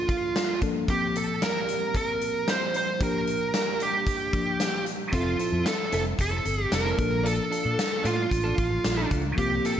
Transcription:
Already playing: F3 A#3 D4 F4 A4
0.09 kick, closed hi-hat
0.36 snare, closed hi-hat
0.62 F3 A#3 D4 A4, kick, closed hi-hat
0.88 F3 A#3 C4 G4, kick, closed hi-hat
1.15 A4, closed hi-hat
1.42 A#4, snare, closed hi-hat
1.68 closed hi-hat
1.95 A#4, kick, closed hi-hat
2.21 closed hi-hat
2.48 C5, snare, closed hi-hat
2.74 C5, closed hi-hat
2.99 F3 A#3 D4 G4, kick, closed hi-hat
3.04 A#4
3.27 closed hi-hat
3.54 snare, closed hi-hat
3.80 G4, closed hi-hat
4.07 kick, closed hi-hat
4.33 F3 A#3 D4 G4, kick, closed hi-hat
4.60 snare, closed hi-hat
4.86 closed hi-hat
5.12 F1 F3 C4 E4 F4 A4 E5, kick, closed hi-hat
5.26 muted clean electric guitar stroke
5.39 C4 E4 A4, closed hi-hat
5.52 F2 C4 E4 A4
5.66 A4, snare, closed hi-hat
5.79 muted clean electric guitar stroke
5.92 F1 C4 E4 A4, closed hi-hat
6.05 muted clean electric guitar stroke
6.19 F1 A4, muted clean electric guitar stroke, kick, closed hi-hat
6.31 C4 E4 A4
6.45 G1, muted clean electric guitar stroke, closed hi-hat
6.58 muted clean electric guitar stroke
6.71 F1 A#4, muted clean electric guitar stroke, snare, closed hi-hat
6.85 C4 E4 A4
6.97 A#1 F3 A#3 D4 A4, muted clean electric guitar stroke, kick, closed hi-hat
7.11 muted clean electric guitar stroke
7.24 D4 F4 A4, closed hi-hat
7.37 muted clean electric guitar stroke
7.50 D4 F4 A4, closed hi-hat
7.64 A#2 D4 F4 A4
7.79 snare, closed hi-hat
7.91 muted clean electric guitar stroke
8.04 A2 D4 F4 A4, closed hi-hat
8.17 muted clean electric guitar stroke
8.31 A1, muted clean electric guitar stroke, kick, closed hi-hat
8.44 D4 F4 A4
8.58 A1, kick, closed hi-hat
8.71 muted clean electric guitar stroke
8.84 A#1, muted clean electric guitar stroke, snare, closed hi-hat
8.98 D4 F4 A4
9.11 C#2 D4 F4 A4, kick, closed hi-hat
9.24 muted clean electric guitar stroke
9.36 C2 F3 A#3 C4 F4 G4, kick, closed hi-hat
9.51 muted clean electric guitar stroke
9.65 A#3 F4 G4 A4, closed hi-hat

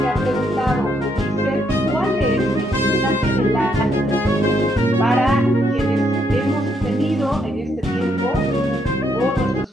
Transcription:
Already playing: F3 G#3
0.00 G#4
0.15 G#1 C5, concert bass drum, snare
0.32 G#3 F4 G#4 A#4
0.50 G#3 F4 G#4
0.67 C#2 G#4, concert bass drum, snare
0.83 G#3 F4 G#4 C5
1.00 G#3 F4 G#4 A#4, snare
1.17 G#1 G#4, concert bass drum, snare
1.35 G#3 F4 G#4 C5
1.52 G#3 F4 G#4 C#5
1.69 C2 F#3 G#3 D#5, concert bass drum, snare
1.85 G#3 D#4 F#4 F5, snare
2.02 G#3 D#4 F#4 D#5, snare
2.20 C2 D#5, concert bass drum, snare
2.36 G#3 D#4 F#4 C5
2.54 G#3 D#4 F#4 D#5
2.72 C2 C5, concert bass drum, snare
2.88 G#3 D#4 F#4
3.05 G#3 D#4 F#4, snare
3.23 C2 A#4, concert bass drum, snare
3.39 G#3 D#4 F#4 G#4
3.57 G#3 D#4 F#4
3.74 C#2 F3 G#3 F4, concert bass drum, snare, crash
3.91 G#3 C#4 F4 G#4, snare
4.08 G#3 C#4 F4 G#4, snare
4.25 G#1 C#5, concert bass drum, snare
4.42 G#3 C#4 F4 C5
4.59 G#3 C#4 F4
4.76 A#2 F#3 C#4 A#4, concert bass drum, snare
4.92 F#3 C#4 F#4 C#5
5.09 F#3 C#4 F#4 D#5, snare
5.26 A#2 C#5, concert bass drum, snare
5.44 F#3 C#4 F#4
5.53 A#4
5.61 F#3 C#4 F#4
5.77 G#2 F3 G#4, concert bass drum, snare
5.95 G#3 C#4 F4, snare
6.12 G#3 C#4 F4, snare
6.30 G#2, concert bass drum, snare
6.46 G#3 C#4 F4
6.63 G#3 C#4 F4
6.81 G#2 D#3 C4, concert bass drum, snare
6.97 D#3 C4 D#4
7.15 D#3 C4 D#4
7.32 D#2, concert bass drum, snare
7.48 D#3 C4 D#4
7.65 D#3 C4 D#4
7.82 F#2 F3 A#3 F#4, concert bass drum, snare, crash
7.99 F#3 A#3 F4 A#4, snare
8.17 F#3 A#3 F4 A#4, snare
8.34 C#2 D#5, concert bass drum, snare
8.51 F#3 A#3 F4 C#5
8.68 F#3 A#3 F4
8.84 C2 D#3 F#3 C5, concert bass drum, snare
9.01 F#3 C4 D#4 D#5
9.19 F#3 C4 D#4 C#5, snare
9.36 C2 C5, concert bass drum, snare
9.54 F#3 C4 D#4 G#4

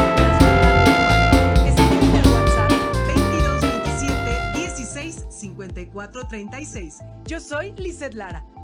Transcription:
Already playing: E3 F3 C4 E4 A4 E5
0.01 A4
0.17 C2 C4 E4 A4, ride, tambourine
0.30 E1
0.39 F1 E3 F3 C4 F#4 F5, kick, snare, ride, tambourine
0.46 G4
0.62 kick, ride, tambourine
0.75 F1
0.85 E3 F3 C4 E4 A4, snare, ride, tambourine
0.98 muted fingered electric bass stroke
1.09 A1, ride, tambourine
1.31 F2 E3 F3 C4 A4, kick, snare, ride, tambourine
1.56 muted fingered electric bass stroke, kick, ride, tambourine
1.66 C2
1.77 C2 F3 C4 E4 A4, snare, tambourine
1.90 snare
2.01 A1, snare, tambourine
2.12 G1, snare
2.23 G1 G3 F4 A#4 D5, kick, snare, closed hi-hat, tambourine
2.47 kick, closed hi-hat, tambourine
2.58 G1
2.69 G3 D4 F4 A#4, snare, closed hi-hat, tambourine
2.82 muted fingered electric bass stroke
2.93 A#1 C5, closed hi-hat, tambourine
3.05 closed hi-hat
3.15 G2 G3 F4 A4 D5, kick, snare, closed hi-hat, tambourine
3.23 A#4
3.39 D2, kick, closed hi-hat, tambourine
3.61 G3 D4 F4 A#4 E5, snare, closed hi-hat, tambourine
3.85 D2 D4 F4 A#4 F5, closed hi-hat, tambourine
3.97 F#1
4.08 G1 G3 F4 A#4, kick, snare, closed hi-hat, tambourine
4.31 kick, closed hi-hat, tambourine
4.43 G1, closed hi-hat
4.54 G3 D4 F4 A#4 C5, snare, closed hi-hat, tambourine
4.66 muted fingered electric bass stroke
4.77 A#1, closed hi-hat, tambourine
4.89 closed hi-hat
5.00 G2 G3 F4 A#4, kick, snare, closed hi-hat, tambourine
5.24 D2 A#5, kick, closed hi-hat, tambourine
5.46 G3 D4 F4 A#4 G5, tambourine
5.70 D2 G5, snare, tambourine
5.82 snare

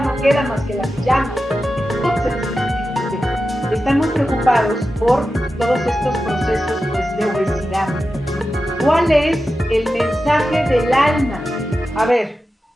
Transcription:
Already playing: A#1 C#3 G#3 A#3 C#4
0.04 C#4 G#4 C5, kick, low conga, shaker
0.18 high conga, shaker
0.30 A#1, cross-stick, open hi-hat, high conga, shaker
0.44 C#4 G#4 C5, shaker
0.57 G#1, kick, low conga, shaker
0.72 shaker
0.83 G#1, cross-stick, open hi-hat, high conga, shaker
0.97 A#1, high conga, shaker
1.10 A#1 F3 F4 G#4 A#4 C5, kick, shaker
1.24 shaker
1.37 C#5, cross-stick, open hi-hat, shaker
1.50 A#1 F4 G#4 A#4 C5 D#5, cross-stick, shaker
1.63 C#5, kick, shaker
1.77 G#1, high conga, shaker
1.90 F4 G#4 A#4 C5, cross-stick, open hi-hat, low conga, shaker
2.03 A#1 F5, high conga, shaker
2.16 A#1 F4 G#4 A#4 C5, kick, low conga, shaker
2.30 high conga, shaker
2.43 cross-stick, open hi-hat, high conga, shaker
2.56 G#1 F4 G#4 A#4 C5 F#5, shaker
2.69 kick, low conga, shaker
2.84 shaker
2.96 F4 G#4 A#4 C5 A#5, open hi-hat, high conga, shaker
3.10 high conga, shaker
3.22 A#1 D#4 F4 G#4 A#4 C5 F#5, kick, low conga, shaker
3.36 shaker
3.49 open hi-hat, shaker
3.62 A#1 F4 G#4 A#4 C5, shaker
3.75 kick, shaker
3.89 G#1, high conga, shaker
4.02 F4 G#4 A#4 C5, open hi-hat, low conga, shaker
4.15 A#1, cross-stick, mid tom, high conga, shaker
4.28 A#2 F4 G#4 A#4 C5, kick, low conga, shaker
4.42 high conga, shaker
4.55 A#1, cross-stick, open hi-hat, high conga, shaker
4.69 F4 G#4 A#4 C5, shaker
4.81 A#1, kick, low conga, shaker
4.96 kick, shaker
5.08 C#2, cross-stick, open hi-hat, high conga, shaker
5.22 high conga, shaker
5.35 D#2 C#3 F#3 F4 F#4 G#4 C#5, kick, shaker
5.49 shaker
5.61 F5, cross-stick, open hi-hat, shaker
5.75 D#2 F4 F#4 G#4 C#5 F5, cross-stick, shaker
5.88 G#5, kick, shaker
6.02 C#2, high conga, shaker
6.14 F4 F#4 G#4 C#5, cross-stick, open hi-hat, low conga, shaker
6.28 D#2 F#5, high conga, shaker
6.41 D#2 D#4 F#4 G#4 C#5, kick, low conga, shaker
6.55 high conga, shaker
6.67 cross-stick, open hi-hat, high conga, shaker
6.81 C#2 F4 F#4 G#4 C#5, shaker
6.94 F5, kick, low conga, shaker
7.09 shaker
7.21 F4 F#4 G#4 C#5, open hi-hat, high conga, shaker
7.34 D#5, high conga, shaker
7.47 D#2 F4 F#4 G#4 C#5, kick, shaker
7.61 shaker
7.74 open hi-hat, shaker
7.87 D#2 F4 F#4 G#4 C#5, shaker
8.00 kick, shaker
8.14 C#2, high conga, shaker
8.27 F4 F#4 G#4 C#5, open hi-hat, low conga, shaker
8.40 D#2, cross-stick, high conga, shaker
8.53 F4 F#4 G#4 C#5, kick, low conga, shaker
8.67 high conga, shaker
8.80 D#2, cross-stick, open hi-hat, high conga, shaker
8.94 F4 F#4 G#4 C#5, shaker
9.06 C#2, kick, low conga, shaker
9.22 shaker
9.33 C#2, cross-stick, open hi-hat, high conga, shaker
9.47 D#2, high conga, shaker
9.60 F1 C3 F3 A3 D#4 F4 A4 D#5, kick, shaker
9.74 shaker
9.86 C5, cross-stick, open hi-hat, shaker
10.00 F1 F4 A4 D#5, cross-stick, shaker
10.12 kick, shaker
10.26 G#1, high conga, shaker
10.36 F4 C5 D#5, cross-stick, low conga
10.40 A4 D#5, open hi-hat, shaker
10.53 A1 F5, high conga, shaker
10.66 A1 F4 A4 D#5, kick, low conga, shaker
10.79 high conga, shaker
10.92 cross-stick, open hi-hat, high conga, shaker
11.06 F1 F4 A4 D#5, shaker
11.19 kick, low conga, shaker
11.34 shaker
11.46 F4 A4 D#5, open hi-hat, high conga, shaker
11.59 high conga, shaker
11.72 F1 F4 A4 D#5, kick, shaker
11.86 high conga, shaker
11.99 open hi-hat, shaker

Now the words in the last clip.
no queda más que la pijama. Entonces, este, están muy preocupados por todos estos procesos, pues, de obesidad. ¿Cuál es el mensaje del alma? A ver,